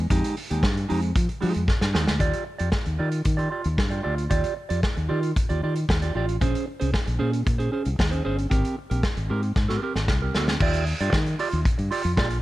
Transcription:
0.10 fingered electric bass F2, clean electric guitar G#3 D#4 G4, kick, closed hi-hat
0.24 closed hi-hat
0.37 muted clean electric guitar stroke, open hi-hat
0.50 fingered electric bass D#2, clean electric guitar G#3 D#4 G4, closed hi-hat
0.63 fingered electric bass G2, kick, snare
0.76 muted clean electric guitar stroke, closed hi-hat
0.89 fingered electric bass F2, clean electric guitar G#3 D#4 G4, open hi-hat
1.02 muted clean electric guitar stroke, closed hi-hat
1.15 fingered electric bass F3, muted clean electric guitar stroke, kick, closed hi-hat
1.29 muted clean electric guitar stroke, closed hi-hat
1.41 fingered electric bass F3, clean electric guitar G#3 D#4 G4, open hi-hat
1.54 fingered electric bass F2, muted clean electric guitar stroke, closed hi-hat
1.67 muted clean electric guitar stroke, kick, snare
1.81 fingered electric bass G2, muted clean electric guitar stroke, snare
1.94 fingered electric bass D#2, clean electric guitar G#3 D#4 G4, snare
2.06 fingered electric bass D2, muted clean electric guitar stroke, snare
2.19 fingered electric bass D#2, clean electric guitar F4 G4 D5, kick, closed hi-hat
2.33 closed hi-hat
2.46 muted clean electric guitar stroke
2.58 fingered electric bass F2, clean electric guitar F4 G4 D5, closed hi-hat
2.72 muted clean electric guitar stroke, kick, snare
2.85 fingered electric bass D#2, muted clean electric guitar stroke, closed hi-hat
2.99 fingered electric bass D#3, clean electric guitar F4 G4 D5
3.11 muted clean electric guitar stroke, closed hi-hat
3.24 fingered electric bass D#3, muted clean electric guitar stroke, kick, closed hi-hat
3.37 clean electric guitar F4 G4 D5, closed hi-hat
3.50 clean electric guitar F4 G4 D5
3.64 fingered electric bass D#2, muted clean electric guitar stroke, closed hi-hat
3.77 fingered electric bass G2, muted clean electric guitar stroke, kick, snare
3.90 clean electric guitar F4 G4 D5, closed hi-hat
4.03 fingered electric bass D2, clean electric guitar F4 G4 D5
4.17 muted clean electric guitar stroke, closed hi-hat
4.30 fingered electric bass D#2, clean electric guitar F4 G4 D5, kick, closed hi-hat
4.44 closed hi-hat
4.56 muted clean electric guitar stroke
4.69 fingered electric bass F2, clean electric guitar F4 G4 D5, closed hi-hat
4.82 muted clean electric guitar stroke, kick, snare
4.96 fingered electric bass D#2, muted clean electric guitar stroke, closed hi-hat
5.09 fingered electric bass D#3, clean electric guitar F4 G4 D5
5.22 muted clean electric guitar stroke, closed hi-hat
5.36 muted clean electric guitar stroke, kick, closed hi-hat
5.49 fingered electric bass D#2, clean electric guitar F4 G4 D5, closed hi-hat
5.63 fingered electric bass D#3, clean electric guitar F4 G4 D5
5.76 muted clean electric guitar stroke, closed hi-hat
5.89 fingered electric bass D#2, muted clean electric guitar stroke, kick, snare
6.02 clean electric guitar F4 G4 D5, closed hi-hat
6.15 fingered electric bass A1, clean electric guitar F4 G4 D5
6.28 muted clean electric guitar stroke, closed hi-hat
6.41 fingered electric bass A#1, clean electric guitar C#4 G#4 C5, kick, closed hi-hat
6.55 closed hi-hat
6.67 muted clean electric guitar stroke
6.80 fingered electric bass C2, clean electric guitar C#4 G#4 C5, closed hi-hat
6.92 muted clean electric guitar stroke, kick, snare
7.06 fingered electric bass A#1, muted clean electric guitar stroke, closed hi-hat
7.19 fingered electric bass A#2, clean electric guitar C#4 G#4 C5
7.32 muted clean electric guitar stroke, closed hi-hat
7.45 fingered electric bass A#2, muted clean electric guitar stroke, kick, closed hi-hat
7.58 clean electric guitar C#4 G#4 C5, closed hi-hat
7.72 clean electric guitar C#4 G#4 C5
7.85 fingered electric bass C2, muted clean electric guitar stroke, closed hi-hat
7.98 fingered electric bass D#2, muted clean electric guitar stroke, kick, snare
8.11 clean electric guitar C#4 G#4 C5, closed hi-hat
8.24 fingered electric bass G1, clean electric guitar C#4 G#4 C5
8.39 muted clean electric guitar stroke, closed hi-hat
8.50 fingered electric bass G#1, clean electric guitar C4 G4 A#4, kick, closed hi-hat
8.65 closed hi-hat
8.78 muted clean electric guitar stroke
8.90 fingered electric bass A#1, clean electric guitar C4 G4 A#4, closed hi-hat
9.03 kick, snare
9.17 fingered electric bass G#1, muted clean electric guitar stroke, closed hi-hat
9.29 fingered electric bass G#2, clean electric guitar C4 G4 A#4
9.43 muted clean electric guitar stroke, closed hi-hat
9.56 fingered electric bass G#2, muted clean electric guitar stroke, kick, snare
9.68 clean electric guitar C4 G4 A#4, snare
9.82 clean electric guitar C4 G4 A#4
9.95 fingered electric bass G#1, muted clean electric guitar stroke, snare
10.08 fingered electric bass C2, muted clean electric guitar stroke, kick, snare
10.22 clean electric guitar C4 G4 A#4
10.35 fingered electric bass D2, clean electric guitar C4 G4 A#4, snare
10.48 muted clean electric guitar stroke, snare
10.60 fingered electric bass D#2, clean electric guitar F4 G4 D5, kick, crash
10.74 closed hi-hat
10.86 muted clean electric guitar stroke, open hi-hat
11.00 fingered electric bass G2, clean electric guitar F4 G4 D5, closed hi-hat
11.13 fingered electric bass D#3, kick, snare
11.26 muted clean electric guitar stroke, closed hi-hat
11.39 clean electric guitar F4 G4 D5, open hi-hat
11.51 fingered electric bass D#2, muted clean electric guitar stroke, closed hi-hat
11.65 kick, closed hi-hat
11.78 fingered electric bass G2, muted clean electric guitar stroke, closed hi-hat
11.91 clean electric guitar F4 G4 D5, open hi-hat
12.04 fingered electric bass F2, muted clean electric guitar stroke, closed hi-hat
12.17 fingered electric bass A#1, clean electric guitar F4 G4 D5, kick, snare
12.30 muted clean electric guitar stroke, closed hi-hat

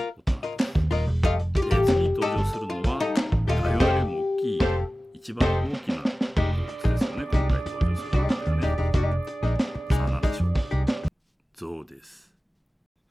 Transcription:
0.27 muted hollow-body jazz guitar stroke, kick, snare, closed hi-hat
0.43 hollow-body jazz guitar F4 A#4 D#5, closed hi-hat
0.58 muted hollow-body jazz guitar stroke, snare, clap, closed hi-hat
0.75 fingered electric bass D#2, muted hollow-body jazz guitar stroke, kick, snare
0.91 fingered electric bass D#1, hollow-body jazz guitar F4 A#4 D#5, snare, open hi-hat
1.07 fingered electric bass E1, muted hollow-body jazz guitar stroke
1.23 fingered electric bass F1, oud F4, hollow-body jazz guitar G4 A4 D#5, kick, closed hi-hat
1.39 muted hollow-body jazz guitar stroke, closed hi-hat
1.55 oud G4, muted hollow-body jazz guitar stroke, kick, closed hi-hat
1.62 oud F4
1.71 fingered electric bass A1, oud G4, hollow-body jazz guitar G4 A4 F5, kick
1.87 fingered electric bass F1, muted hollow-body jazz guitar stroke, snare, clap, closed hi-hat
2.06 muted hollow-body jazz guitar stroke
2.21 hollow-body jazz guitar G4 A4 D#5, oud A4, open hi-hat
2.36 fingered electric bass G1, muted hollow-body jazz guitar stroke, snare
2.53 muted hollow-body jazz guitar stroke, closed hi-hat
2.70 oud F4, muted hollow-body jazz guitar stroke
2.84 kick, snare, closed hi-hat
3.00 oud D#4, hollow-body jazz guitar G4 A4 D#5, closed hi-hat
3.16 muted hollow-body jazz guitar stroke, snare, clap, closed hi-hat
3.32 fingered electric bass A1, muted hollow-body jazz guitar stroke, kick
3.48 fingered electric bass D#1, oud F4, hollow-body jazz guitar G4 A4 D#5, open hi-hat
3.64 fingered electric bass E1, hollow-body jazz guitar G4 A4 D#5
3.79 fingered electric bass F1, horn section G4 A4 C5, hollow-body jazz guitar G4 A4 D#5, oud G4, kick, snare, crash
4.60 fingered electric bass F1, horn section G4 A4 C5, hollow-body jazz guitar G4 A4 F5, kick, snare
5.40 fingered electric bass F1, horn section G4 A4 C5, hollow-body jazz guitar G4 A4 D#5, kick, snare, crash
5.73 snare
5.89 snare
6.05 snare
6.21 snare
6.36 fingered electric bass F1, hollow-body jazz guitar G#3 D#4 G4, horn section D4 G#4 D5, kick, crash
6.53 muted hollow-body jazz guitar stroke
6.68 muted hollow-body jazz guitar stroke, closed hi-hat
6.84 fingered electric bass A#1, hollow-body jazz guitar G#3 D#4 G#4, kick
7.00 muted hollow-body jazz guitar stroke, snare, closed hi-hat
7.17 muted hollow-body jazz guitar stroke, muted fingered electric bass stroke
7.33 fingered electric bass C2, hollow-body jazz guitar G#3 D#4 G4, kick, closed hi-hat
7.49 muted hollow-body jazz guitar stroke, kick, snare
7.66 muted fingered electric bass stroke, muted hollow-body jazz guitar stroke, closed hi-hat
7.81 fingered electric bass F2, muted hollow-body jazz guitar stroke, kick
7.97 snare, open hi-hat
8.13 fingered electric bass C2, hollow-body jazz guitar G#3 D#4 G4, kick, closed hi-hat
8.29 muted hollow-body jazz guitar stroke, snare, closed hi-hat
8.46 fingered electric bass D#2, muted hollow-body jazz guitar stroke, closed hi-hat
8.62 fingered electric bass D#1, hollow-body jazz guitar G#3 D#4 G4, closed hi-hat
8.78 fingered electric bass E1, hollow-body jazz guitar G#3 D#4 G4
8.94 fingered electric bass F1, hollow-body jazz guitar G#3 D#4 G4, kick, closed hi-hat
9.11 muted hollow-body jazz guitar stroke
9.27 muted hollow-body jazz guitar stroke, closed hi-hat
9.43 fingered electric bass A#1, hollow-body jazz guitar G#3 D#4 G#4, snare
9.59 muted hollow-body jazz guitar stroke, snare, closed hi-hat
9.75 muted hollow-body jazz guitar stroke, muted fingered electric bass stroke
9.90 fingered electric bass C2, hollow-body jazz guitar G#3 D#4 G#4, kick, closed hi-hat
10.07 muted hollow-body jazz guitar stroke, snare
10.23 hollow-body jazz guitar G#3 D#4 G#4, muted fingered electric bass stroke, kick, closed hi-hat
10.40 fingered electric bass F2
10.55 muted hollow-body jazz guitar stroke, kick, snare, open hi-hat
10.71 fingered electric bass C2, hollow-body jazz guitar G#3 D#4 G4, closed hi-hat
10.87 muted hollow-body jazz guitar stroke, snare, closed hi-hat
11.03 fingered electric bass D#2, muted hollow-body jazz guitar stroke, snare, closed hi-hat

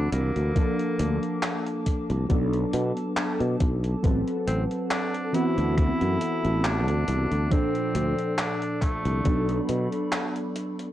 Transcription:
Already playing: synth keys E3 C4 D4 F#4, ambient pad F#5 B5 E6
0.12 fretless electric bass C2, tenor saxophone A#3, closed hi-hat
0.36 fretless electric bass D2, closed hi-hat
0.54 synth keys F3 A#3 D4 A4, ambient pad A#3 A5 D6, kick, closed hi-hat
0.79 closed hi-hat
0.99 fretless electric bass D2, closed hi-hat
1.23 closed hi-hat
1.43 clap, closed hi-hat
1.66 closed hi-hat
1.86 kick, closed hi-hat
2.10 fretless electric bass C2, closed hi-hat
2.29 fretless electric bass B1, synth keys F#3 B3 D4 A4, ambient pad A4 A5, kick, closed hi-hat
2.53 closed hi-hat
2.73 fretless electric bass B2, closed hi-hat
2.97 closed hi-hat
3.17 clap, closed hi-hat
3.40 fretless electric bass B2, closed hi-hat
3.60 fretless electric bass B1, kick, closed hi-hat
3.84 closed hi-hat
4.02 fretless electric bass A1, synth keys F#3 C4 A4 B4, ambient pad F#5 A5, kick, closed hi-hat
4.28 closed hi-hat
4.47 fretless electric bass A1, tenor saxophone C4, closed hi-hat
4.71 closed hi-hat
4.91 tenor saxophone D4, clap, closed hi-hat
5.14 closed hi-hat
5.33 synth keys E3 B3 C4 F#4, tenor saxophone E4, ambient pad E5, closed hi-hat
5.58 fretless electric bass D2, closed hi-hat
5.77 tenor saxophone E4, kick, closed hi-hat
6.01 fretless electric bass F#2, closed hi-hat
6.21 closed hi-hat
6.45 fretless electric bass A1, closed hi-hat
6.65 tenor saxophone D4, clap, closed hi-hat
6.88 fretless electric bass D2, closed hi-hat
7.08 fretless electric bass C2, closed hi-hat
7.31 fretless electric bass D2, closed hi-hat
7.50 synth keys A#2 F3 D4 A4, tenor saxophone C4, ambient pad A4 D5, kick, closed hi-hat
7.75 closed hi-hat
7.95 fretless electric bass D2, closed hi-hat
8.18 closed hi-hat
8.38 tenor saxophone D4, clap, closed hi-hat
8.62 closed hi-hat
8.82 tenor saxophone A3, kick, clap, closed hi-hat
9.05 fretless electric bass C2, closed hi-hat
9.24 fretless electric bass B1, synth keys F#3 B3 D4 A4, ambient pad B5, kick, closed hi-hat
9.49 closed hi-hat
9.69 fretless electric bass B2, closed hi-hat
9.92 closed hi-hat
10.12 clap, closed hi-hat
10.36 closed hi-hat
10.56 closed hi-hat
10.79 closed hi-hat

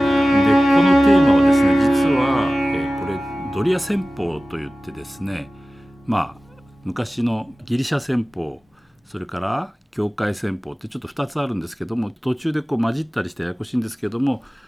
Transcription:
Already playing: tanpura C#2 G#2 C#3, sarangi C#4
0.45 tanpura C#3
0.91 tanpura C#2
1.36 tanpura G#2
1.83 tanpura C#3
2.29 tanpura C#3

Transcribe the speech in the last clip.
でこのテーマはですね実は、えー、これドリア戦法といってですねまあ昔のギリシャ戦法 それから教会戦法ってちょっと2つあるんですけども途中でこう混じったりしてややこしいんですけども